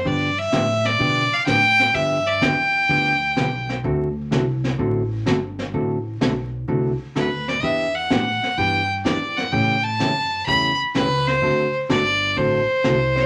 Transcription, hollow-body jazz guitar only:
X:1
M:4/4
L:1/8
Q:"Swing" 1/4=127
K:Dmix
V:1 name="Hollow-body jazz guitar"
[D,=F,B,DG] z [D,F,B,DG] z [D,F,B,DG] z [D,F,B,DG] z | [D,=F,B,DG] z [D,F,B,DG] z [D,F,B,DG] z [D,F,B,DG] z | [D,A,CFA] z [D,A,CFA] z [D,A,CFA] z [D,A,CFA] z | [D,A,CFA] z [D,A,CFA] z [D,A,CFA] z [D,A,CFA] z |
[E,B,DG] z [E,B,DG] z [E,B,DG] z [E,B,DG] z | [^C,E,A,^CG] z [C,E,A,CG] z [C,E,A,CG] z [C,E,A,CG] z | [D,A,CFA] z [D,A,CFA] z [D,A,CFA] z [D,A,CFA] z |]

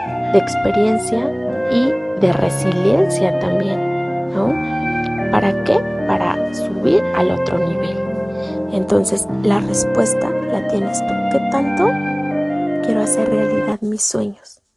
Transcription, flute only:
X:1
M:3/4
L:1/16
Q:1/4=80
K:Fmix
V:1 name="Flute"
f6 e2 c4 | _d4 e4 f3 z | g4 d4 e4 | c8- c2 z2 |
z2 c4 e2 f4 | g4 e f e2 c4 |]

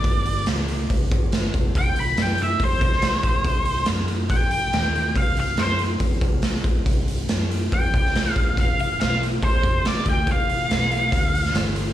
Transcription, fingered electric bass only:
X:1
M:4/4
L:1/8
Q:1/4=141
K:C
V:1 name="Fingered electric bass" clef=bass
G,,,2 ^C,,2 =C,, G,,,2 F,,, | C,,2 ^F,,2 =F,, C,,2 _B,,, | C,,2 ^F,,2 _B,,,2 _E,,2 | C,,2 ^F,,2 =F,, C,,2 _B,,, |
C,,2 ^F,,2 =F,, C,,2 _B,,, | F,,,2 B,,,2 A,,, F,,,2 D,, | F,,,2 B,,,2 D,,2 G,,,2 |]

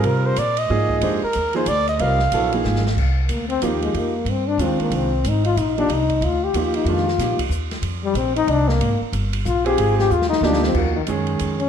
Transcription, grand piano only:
X:1
M:3/4
L:1/8
Q:"Swing" 1/4=185
K:Fphr
V:1 name="Grand piano"
[=G,CFB]2 z2 [F,B,EA]2 | [A,=D=Gc] z2 [F,B,EA] z2 | [=G,CFB] z [_G,_C_F=A] [=F,B,E_A]2 z | [K:Fdor] z4 [F,B,EG]2- |
[F,B,EG] z3 [E,A,DF]2- | [E,A,DF] z4 [F,B,EG] | z4 [F,B,EG]2 | [E,A,DF] z [F,B,EG] z3 |
z6 | z4 z [CFGA]- | [CFGA]2 z2 [F,B,EG]2 | [K:Ebm] [F,B,EG] z [E,A,DA]3 z |]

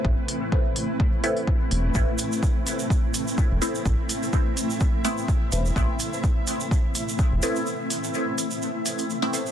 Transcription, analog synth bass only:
X:1
M:4/4
L:1/16
Q:"Swing 16ths" 1/4=126
K:Am
V:1 name="Analog synth bass" clef=bass
A,,, z12 z E,,,2 | A,,, z12 E,,, z2 | A,,, z12 z E,,,2 | A,,, z12 E,,, z2 |
z16 |]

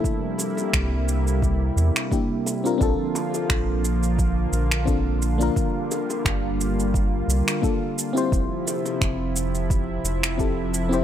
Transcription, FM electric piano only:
X:1
M:4/4
L:1/16
Q:"Swing 16ths" 1/4=87
K:Bblyd
V:1 name="FM electric piano"
[B,DEA]12 [B,DEG]3 [CDFB] | [CDFA]6 z6 [CDFA]3 [B,DFB]- | [B,DFB]12 [B,DFA]3 [CEGc]- | [CEGc]12 [CEGA]3 [CEGc] |]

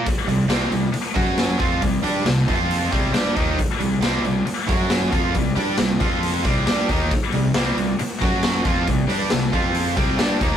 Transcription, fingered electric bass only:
X:1
M:4/4
L:1/8
Q:1/4=136
K:F
V:1 name="Fingered electric bass" clef=bass
z C,, C,, C,, z ^F,,2 =F,, | C,, G,, C,, F,,2 C,, G,, _E,, | z C,, C,, C,, z ^F,,2 =F,, | C,, G,, C,, F,,2 C,, G,, _E,, |
z C,, C,, C,, z ^F,,2 =F,, | C,, G,, C,, F,,2 C,, G,, _E,, |]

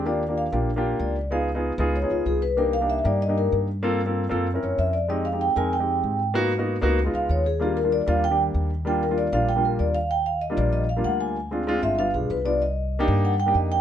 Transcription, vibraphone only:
X:1
M:4/4
L:1/8
Q:1/4=191
K:Eb
V:1 name="Vibraphone"
d2 f z3 d2 | f z3 _d F A _c | B f _f d e B z2 | z4 z _d _f =d |
e f g a g4 | z4 z f _d A | G B d f g z3 | g B d f g B d f |
g f e d e f _g a- | a z2 _f =f A =B d | e3 z _g =g e g |]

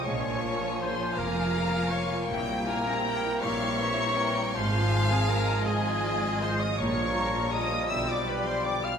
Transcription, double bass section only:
X:1
M:6/8
L:1/8
Q:3/8=53
K:Fm
V:1 name="Double bass section" clef=bass
B,,,3 F,,,3 | B,,,3 B,,,3 | A,,,3 A,,,3 | B,,,3 =B,,,3 |]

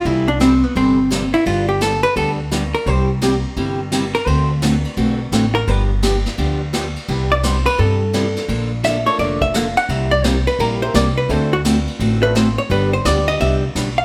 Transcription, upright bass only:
X:1
M:4/4
L:1/8
Q:"Swing" 1/4=171
K:C
V:1 name="Upright bass" clef=bass
C,,4 G,,,4 | G,,,4 D,,4 | C,,4 G,,,4 | D,,4 B,,,2 A,,,2 |
G,,,4 D,,4 | C,,4 G,,4 | _B,,,4 F,,,4 | C,,4 _B,,,2 C,,2 |
D,,4 A,,,4 | G,,,2 D,,2 C,,2 B,,,2 |]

